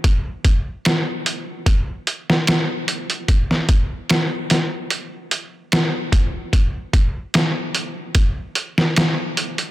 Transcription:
\new DrumStaff \with { instrumentName = "Drums" } \drummode { \time 4/4 \tempo 4 = 74 <hh bd>8 <hh bd>8 <hh sn>8 hh8 <hh bd>8 hh16 sn16 <hh sn>8 hh16 hh16 | <hh bd>16 sn16 <hh bd>8 <hh sn>8 <hh sn>8 hh8 hh8 <hh sn>8 <hh bd>8 | <hh bd>8 <hh bd>8 <hh sn>8 hh8 <hh bd>8 hh16 sn16 <hh sn>8 hh16 hh16 | }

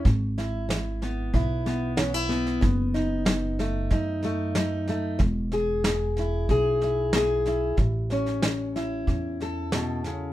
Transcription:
<<
  \new Staff \with { instrumentName = "Steel-string acoustic guitar" } { \time 4/4 \key a \major \tempo 4 = 93 << { r8 e'4 b8 e'8 b8 cis'16 e'16 b8 | r8 dis'4 a8 dis'8 a8 dis'8 a8 | r8 gis'4 e'8 gis'8 e'8 gis'8 e'8 | r8 cis'4 e'4 a'4. | } \\ { gis,4 e4 gis,4 e4 | fis,4 fis4 fis,4 fis4 | e4 b4 b,4 b4 | a,4 e4 a,4 b,8 cis8 | } >> }
  \new Staff \with { instrumentName = "Upright bass" } { \clef bass \time 4/4 \key a \major gis,,2 b,,2 | fis,,2 fis,2 | e,,2 b,,2 | a,,2 e,2 | }
  \new DrumStaff \with { instrumentName = "Drums" } \drummode { \time 4/4 <bd sn>8 sn8 sn8 sn8 <bd sn>8 sn8 sn8 sn16 sn16 | <bd sn>8 sn8 sn8 sn8 <bd sn>8 sn8 sn8 sn8 | <bd sn>8 sn8 sn8 sn8 <bd sn>8 sn8 sn8 sn8 | <bd sn>8 sn16 sn16 sn8 sn8 <bd sn>8 sn8 sn8 sn8 | }
>>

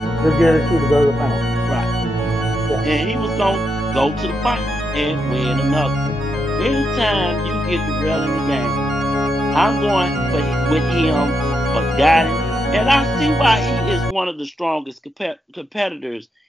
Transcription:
<<
  \new Staff \with { instrumentName = "Pipe organ" } { \time 4/4 \key des \major \tempo 4 = 119 << { r8. ges''16 r2. | r8. ges''16 r2. | r4 r16 aes''16 r4. r16 aes''16 r8 | r4 r16 aes''16 r2 r8 |
f''16 des''16 aes'16 f''16 des''16 aes'16 f''16 des''16 f''16 des''16 aes'16 f''16 des''16 aes'16 f''16 des''16 | f''16 des''16 aes'16 f''16 des''16 aes'16 f''16 des''16 f''16 des''16 aes'16 f''16 des''16 aes'16 f''16 des''16 | ges''16 des''16 ges'16 ges''16 des''16 ges'16 ges''16 des''16 ges''16 des''16 ges'16 ges''16 des''16 ges'16 ges''16 des''16 | } \\ { bes,16 des'16 des''16 r16 des''16 ges''16 des''16 ges''16 bes,16 des'16 des''16 ges''16 des''16 ges''16 des''16 ges''16 | a,16 des'16 des''16 r16 des''16 ges''16 des''16 ges''16 a,16 des'16 des''16 ges''16 des''16 ges''16 des''16 ges''16 | aes,16 ees'16 c''16 ees''16 c''16 r16 ees''16 c''16 des16 des'16 des''16 f''16 des''16 r16 des''16 f''16 | aes,16 ees'16 c''16 ees''16 c''16 r16 ees''16 c''16 ees16 ees'16 c''16 ees''16 c''16 aes''16 ees''16 c''16 |
des4 des'16 r8. aes16 r8. des'16 r8. | ces4 des'16 r8. ces8 des'16 r16 des'16 r8. | bes,4 des'16 r8. bes,8 des'16 r16 des'16 r8. | } >> }
  \new Staff \with { instrumentName = "Pipe organ" } { \clef bass \time 4/4 \key des \major bes,,2 bes,,2 | a,,2 a,,2 | aes,,2 des,2 | aes,,1 |
des,1 | ces,2 ces,2 | bes,,2 bes,,2 | }
>>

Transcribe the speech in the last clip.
you're guaranteed to go to the final. Right. Yeah. And he was going to go to the final and win another one. Anytime you get Darrell in the game, I'm going for with him for guidance. And I see why he is one of the strongest compe- competitors